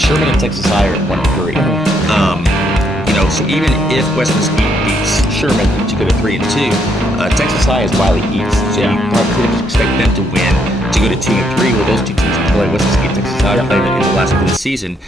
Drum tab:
HH |x---x---x---x---|x---x---x---x---|x---x---x---x---|x---x---x---x---|
SD |----o-------oo--|----o-----o-o---|----o-----o-o---|----o-------oo--|
T2 |----------------|----------------|----------------|----------------|
BD |o-o--o--o-------|o-o--o--o-----o-|--o--o--o-------|o-o--o--o-------|

HH |x---x---x---x---|x---x---x-------|
SD |----o-----o-o---|----o-------o--o|
T2 |----------------|--------------o-|
BD |o-o--o--o-------|o-o--o--o-------|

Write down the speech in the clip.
Sherman and Texas High are at one and 3 Um, you know, so even if West Mesquite beats Sherman and to go to three and two, uh, Texas High is Wylie East, so Yeah. you probably pretty much expect them to win to go to two and three. Well, those two teams play West Mesquite and Texas High Yep. play in the, in the last week of the season.